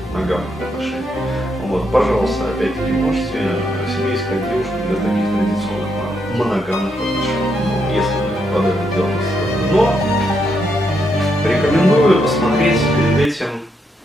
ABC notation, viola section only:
X:1
M:3/4
L:1/8
Q:1/4=109
K:Cm
V:1 name="Viola section"
z2 [F=B]2 [Gc]2 | z2 [Gc]2 [Fc]2 | [G=B]2 [GB]2 [Fc]2 | [Ec]2 [Ec]2 [D=B] z |
[G,E]4 [G,E]2 | [G,F]2 [G,F]2 [G,E]2 | [G,D]4 [G,D]2 | [=A,D]2 [A,D]2 [B,D]2 |]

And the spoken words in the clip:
моногамных отношений, вот, пожалуйста, опять-таки можете а, себе искать девушку для таких традиционных моногамных отношений. Ну, если вы под это дело настроены. Но рекомендую посмотреть перед этим